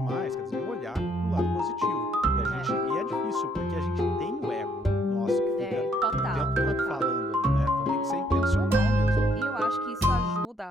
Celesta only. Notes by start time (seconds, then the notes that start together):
Already playing: G5
1.37 G#5
1.59 A#5
1.82 C6
2.14 D#6
2.24 E6
2.45 F6
2.66 E6
2.90 C6
3.13 A#5
3.35 C6
5.93 D6
6.02 E6
6.10 E6
6.18 E6
6.26 E6
6.35 E6
6.40 E6
6.56 G6
6.79 F6
7.02 E6
7.34 C6
7.44 C#6
7.67 C6
7.89 A#5
8.10 G#5
8.32 C#6
8.43 F6
8.75 G6
9.08 G6
9.42 F6
9.62 D#6
10.04 C6
10.36 D#6